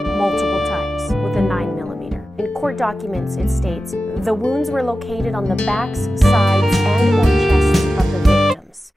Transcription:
0.00 0.58 D3 medium
0.00 1.39 F4 soft
0.00 0.32 A4 medium
0.00 1.04 D5 medium
0.06 1.05 D2 medium
0.06 1.59 D2 medium
0.33 2.39 A4 medium
0.59 2.13 D3 soft
1.09 2.12 A2 medium
1.09 1.34 D3 medium
1.09 1.82 B4 medium
1.34 1.59 A1 medium
1.34 2.13 G3 soft
1.60 1.85 D2 medium
1.86 2.11 E2 medium
2.11 3.10 F2 medium
2.11 4.14 F2 medium
2.39 3.91 A4 medium
2.64 3.67 F3 medium
3.15 3.67 C3 medium
3.15 3.39 F3 medium
3.40 3.65 C2 medium
3.40 4.15 A3 soft
3.68 4.70 F3 medium
3.93 4.15 A4 medium
4.16 5.15 F2 medium
4.16 5.71 F2 medium
4.44 6.19 A4 medium
4.70 6.20 F3 medium
5.20 6.19 C3 medium
5.20 5.44 F3 medium
5.45 5.68 E2 medium
5.45 5.58 G3 soft
5.58 6.22 A3 soft
5.69 5.96 E2 medium
5.69 5.93 F2 medium
5.96 6.22 F2 soft
5.96 6.19 G2 medium
6.21 6.70 G2 loud
6.21 8.23 G2 medium
6.21 6.72 D3 medium
6.21 8.55 F3 medium
6.21 8.55 A#3 medium
6.21 7.00 A#3 medium
6.21 7.50 F4 medium
6.21 8.55 G4 medium
6.21 6.59 D5 loud
6.21 kick loud
6.21 ride medium
6.26 8.24 A#4 medium
6.47 ride medium
6.62 7.13 A#4 loud
6.71 7.21 G2 medium
6.71 7.23 D3 medium
6.71 snare loud
6.71 ride medium
6.98 8.23 A#3 medium
6.98 ride medium
7.12 7.24 A4 medium
7.23 7.35 D2 loud
7.23 7.74 D3 medium
7.23 7.97 G4 medium
7.23 ride medium
7.49 7.97 D2 loud
7.49 8.29 F4 medium
7.49 ride medium
7.74 8.55 D3 medium
7.74 snare loud
7.74 ride medium
7.99 8.24 G2 medium
7.99 kick medium
7.99 ride medium
8.25 8.55 G2 loud
8.25 8.55 G2 medium
8.25 8.52 D5 loud
8.25 kick loud
8.25 ride medium
8.50 8.55 C5 loud
8.50 ride medium

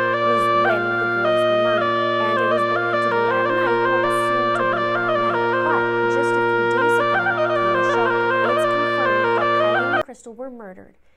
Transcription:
0.00 10.02 A#2 medium
0.00 0.14 C5 medium
0.14 0.65 D5 loud
0.65 0.70 G5 medium
0.70 1.25 F5 medium
1.25 1.78 D#5 loud
1.78 2.37 D5 medium
1.78 1.81 F5 medium
2.37 2.51 C5 medium
2.51 2.57 D#5 medium
2.57 2.76 D5 medium
2.76 2.93 F5 medium
2.93 3.12 D5 medium
3.12 3.31 A#4 medium
3.31 3.45 C5 medium
3.45 3.50 D5 medium
3.50 3.67 C5 medium
3.67 3.85 A#4 medium
3.85 4.04 C5 medium
4.04 4.55 D5 medium
4.55 4.59 F5 medium
4.59 4.73 C5 medium
4.73 4.77 F5 medium
4.77 4.95 D5 medium
4.95 5.09 F5 medium
5.09 5.15 D#5 medium
5.15 5.30 D5 medium
5.30 5.53 A#4 medium
5.30 5.34 F5 medium
5.53 5.61 C5 medium
5.61 5.70 C5 medium
5.70 6.78 A#4 medium
6.78 7.00 A#4 medium
6.78 6.82 C5 medium
7.00 7.15 D5 loud
7.15 7.19 G5 loud
7.19 7.26 F5 loud
7.26 7.30 G5 medium
7.30 7.38 F5 medium
7.38 7.45 D#5 medium
7.45 7.50 F5 medium
7.50 7.56 D#5 medium
7.56 7.75 D5 loud
7.75 7.89 C5 medium
7.89 7.94 D5 medium
7.94 8.06 A#4 medium
8.06 8.10 C5 medium
8.10 8.31 A#4 medium
8.31 8.45 C5 loud
8.45 8.57 D5 loud
8.45 8.49 F5 loud
8.57 8.64 D#5 medium
8.64 9.06 D5 loud
9.06 9.24 C5 loud
9.24 9.38 A#4 medium
9.38 9.60 D5 loud
9.38 9.41 F5 loud
9.60 9.75 D#5 loud
9.75 9.79 G5 medium
9.79 9.93 F5 medium
9.93 10.02 D#5 loud
9.93 9.97 G5 loud

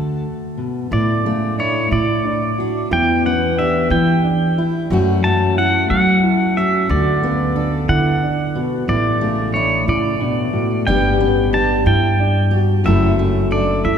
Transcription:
0.00 0.25 D3 soft
0.00 0.88 D3 medium
0.00 1.25 A3 soft
0.00 0.89 F#4 soft
0.00 0.23 A5 medium
0.57 0.91 B2 soft
0.91 1.90 A2 medium
0.91 1.88 A2 medium
0.91 1.25 E4 medium
0.91 1.55 D5 medium
1.25 1.58 C#3 medium
1.25 2.92 A3 soft
1.58 1.91 D4 medium
1.58 3.58 E4 medium
1.58 1.90 C#5 medium
1.91 2.88 A2 medium
1.91 2.24 E4 medium
1.91 2.88 D5 medium
1.91 muted steel-string acoustic guitar stroke medium
2.24 2.57 D4 medium
2.58 2.89 D4 soft
2.58 2.91 F#4 medium
2.91 3.87 E2 loud
2.91 3.90 E2 medium
2.91 3.24 E4 medium
2.91 3.26 G5 loud
3.24 4.88 B3 medium
3.24 3.57 C#4 medium
3.24 3.58 F#5 medium
3.58 3.91 D4 medium
3.58 4.87 G4 medium
3.58 3.93 E5 medium
3.90 4.86 E3 medium
3.90 4.24 E4 medium
3.90 4.62 G5 medium
3.90 muted steel-string acoustic guitar stroke medium
4.24 4.57 D4 medium
4.58 4.91 E4 medium
4.58 4.87 E4 medium
4.90 5.86 F#2 medium
4.90 5.90 F#2 medium
4.90 6.86 F#3 medium
4.90 5.24 A3 medium
4.90 6.57 C#4 medium
4.90 5.23 F#4 medium
4.90 5.58 F#4 medium
5.24 7.23 A3 medium
5.24 5.57 C#4 medium
5.24 5.58 A5 medium
5.58 5.90 E4 medium
5.58 6.86 F#4 medium
5.58 5.89 F#5 loud
5.90 6.86 F#3 medium
5.90 6.23 F#4 medium
5.90 6.59 F#5 loud
5.90 muted steel-string acoustic guitar stroke medium
6.23 6.56 E4 medium
6.57 6.90 C#4 medium
6.57 6.88 F#4 medium
6.57 6.91 E5 medium
6.89 7.85 D2 loud
6.89 7.87 D3 medium
6.89 7.22 F#4 medium
6.89 7.92 D5 medium
7.22 7.55 C#3 medium
7.22 8.85 B3 medium
7.56 7.88 D4 medium
7.56 8.84 A4 medium
7.89 8.22 D3 medium
7.89 8.84 D3 medium
7.89 8.21 E4 medium
7.89 8.60 F#5 loud
8.23 8.55 D4 medium
8.55 8.88 B2 medium
8.55 8.88 F#4 medium
8.88 9.84 A1 medium
8.88 9.87 A2 medium
8.88 9.21 E4 medium
8.88 9.57 D5 medium
9.21 9.54 C#3 medium
9.21 10.87 A3 medium
9.54 9.87 D4 medium
9.54 10.87 E4 medium
9.54 9.85 C#5 medium
9.87 10.83 A2 medium
9.87 10.20 C#3 medium
9.87 10.20 E4 medium
9.87 10.84 D5 medium
10.20 10.53 B2 medium
10.20 10.53 D4 medium
10.53 10.86 A2 medium
10.53 10.86 F#4 medium
10.87 11.82 G1 loud
10.87 11.84 G2 medium
10.87 12.82 G3 medium
10.87 11.19 B3 medium
10.87 11.19 D4 medium
10.87 11.52 G4 medium
10.87 11.49 G5 loud
11.20 12.81 B3 medium
11.20 11.52 C#4 medium
11.53 11.86 D4 medium
11.53 12.50 G4 medium
11.53 11.84 A5 medium
11.86 12.81 G2 loud
11.86 12.19 E4 medium
11.86 12.57 G5 loud
11.86 muted steel-string acoustic guitar stroke medium
12.20 12.52 D4 medium
12.51 12.85 F#4 medium
12.51 12.81 G4 medium
12.84 13.80 F#1 medium
12.84 13.83 F#2 medium
12.84 13.98 F#3 medium
12.84 13.19 A3 medium
12.84 13.98 E4 medium
12.84 13.18 E4 medium
12.84 13.51 A4 medium
12.84 13.47 E5 medium
13.19 13.98 A3 medium
13.19 13.51 C#4 medium
13.51 13.84 D4 medium
13.51 13.98 A4 medium
13.51 13.82 D5 medium
13.84 13.98 F#2 medium
13.84 13.98 E4 medium
13.84 13.98 E5 loud
13.84 muted steel-string acoustic guitar stroke medium

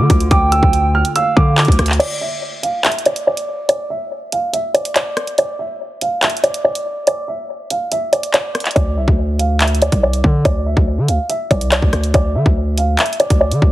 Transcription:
0.00 1.97 D3 medium
0.00 1.96 A3 medium
0.00 1.96 F4 medium
0.00 0.28 D6 loud
0.10 0.30 D2 loud
0.10 kick loud
0.10 closed hi-hat medium
0.20 closed hi-hat medium
0.31 0.61 D2 loud
0.31 1.11 G5 loud
0.31 0.49 D6 medium
0.31 kick loud
0.31 closed hi-hat medium
0.52 0.92 E6 medium
0.52 closed hi-hat medium
0.63 1.03 D2 loud
0.63 kick medium
0.73 closed hi-hat medium
0.95 1.13 F6 medium
1.05 closed hi-hat medium
1.15 1.55 F5 medium
1.15 1.34 E6 loud
1.15 closed hi-hat medium
1.37 1.67 D3 loud
1.37 1.55 D6 medium
1.37 kick loud
1.58 1.98 D6 medium
1.58 clap loud
1.58 closed hi-hat medium
1.65 1.78 D2 loud
1.65 kick medium
1.65 closed hi-hat medium
1.72 closed hi-hat medium
1.79 1.99 D2 loud
1.79 cross-stick medium
1.79 closed hi-hat medium
1.86 clap medium
1.86 closed hi-hat medium
1.93 closed hi-hat medium
1.99 2.18 D5 medium
1.99 closed hi-hat medium
1.99 crash medium
2.21 2.61 E5 medium
2.63 2.81 F5 medium
2.63 closed hi-hat medium
2.85 3.03 E5 medium
2.85 clap loud
2.85 closed hi-hat medium
2.92 closed hi-hat medium
2.99 closed hi-hat medium
3.06 3.24 D5 medium
3.06 closed hi-hat medium
3.16 closed hi-hat medium
3.27 3.67 D5 medium
3.37 closed hi-hat medium
3.69 3.87 D5 medium
3.69 closed hi-hat medium
3.90 4.30 E5 medium
4.32 4.50 F5 medium
4.32 closed hi-hat medium
4.53 4.71 E5 medium
4.53 closed hi-hat medium
4.74 4.92 D5 medium
4.74 closed hi-hat medium
4.85 closed hi-hat medium
4.96 5.36 D5 medium
4.96 clap loud
4.96 closed hi-hat medium
5.17 cross-stick medium
5.17 closed hi-hat medium
5.27 closed hi-hat medium
5.38 5.56 D5 medium
5.38 closed hi-hat medium
5.59 5.99 E5 medium
6.01 6.20 F5 medium
6.01 closed hi-hat medium
6.23 6.41 E5 medium
6.23 clap loud
6.23 closed hi-hat medium
6.30 closed hi-hat medium
6.37 closed hi-hat medium
6.43 6.62 D5 medium
6.43 closed hi-hat medium
6.54 closed hi-hat medium
6.64 7.04 D5 medium
6.75 closed hi-hat medium
7.07 7.25 D5 medium
7.07 closed hi-hat medium
7.28 7.68 E5 medium
7.70 7.89 F5 medium
7.70 closed hi-hat medium
7.92 8.10 E5 loud
7.92 closed hi-hat medium
8.13 8.31 D5 medium
8.13 closed hi-hat medium
8.23 closed hi-hat medium
8.34 8.74 D5 medium
8.34 clap loud
8.34 closed hi-hat medium
8.55 cross-stick medium
8.55 closed hi-hat medium
8.60 closed hi-hat medium
8.66 clap medium
8.66 closed hi-hat medium
8.71 closed hi-hat medium
8.76 8.99 D2 loud
8.76 8.94 D5 medium
8.76 kick loud
8.76 closed hi-hat medium
8.97 9.07 C2 loud
8.97 9.37 E5 medium
9.08 9.89 D2 loud
9.08 kick medium
9.39 9.57 F5 medium
9.39 closed hi-hat medium
9.60 9.79 E5 medium
9.60 clap loud
9.60 closed hi-hat medium
9.68 closed hi-hat medium
9.75 closed hi-hat medium
9.82 10.00 D5 medium
9.82 closed hi-hat medium
9.92 10.23 C2 loud
9.92 kick loud
9.92 closed hi-hat medium
10.03 10.43 D5 medium
10.13 closed hi-hat medium
10.24 10.44 D3 loud
10.24 kick loud
10.45 10.75 D2 loud
10.45 10.63 D5 medium
10.45 kick loud
10.45 closed hi-hat medium
10.66 11.06 E5 medium
10.77 10.99 D2 loud
10.77 kick medium
10.98 11.10 D3 loud
11.08 11.18 D2 loud
11.08 11.27 F5 medium
11.08 closed hi-hat medium
11.29 11.48 E5 medium
11.29 closed hi-hat medium
11.51 11.81 C2 loud
11.51 11.69 D5 medium
11.51 kick loud
11.51 closed hi-hat medium
11.61 closed hi-hat medium
11.72 12.12 D5 medium
11.72 clap loud
11.72 closed hi-hat medium
11.82 11.93 D2 loud
11.82 kick medium
11.93 12.13 D2 loud
11.93 cross-stick medium
11.93 closed hi-hat medium
12.04 closed hi-hat medium
12.14 12.37 D2 loud
12.14 12.32 D5 medium
12.14 kick loud
12.14 closed hi-hat medium
12.35 12.45 D3 medium
12.35 12.75 E5 medium
12.46 12.97 D2 loud
12.46 kick medium
12.78 12.96 F5 medium
12.78 closed hi-hat medium
12.99 13.17 E5 medium
12.99 clap loud
12.99 closed hi-hat medium
13.06 closed hi-hat medium
13.13 closed hi-hat medium
13.20 13.38 D5 medium
13.20 closed hi-hat medium
13.30 13.53 D2 loud
13.30 kick medium
13.30 closed hi-hat medium
13.41 13.72 D5 medium
13.51 13.61 D3 loud
13.51 closed hi-hat medium
13.62 13.72 D2 loud
13.62 kick loud

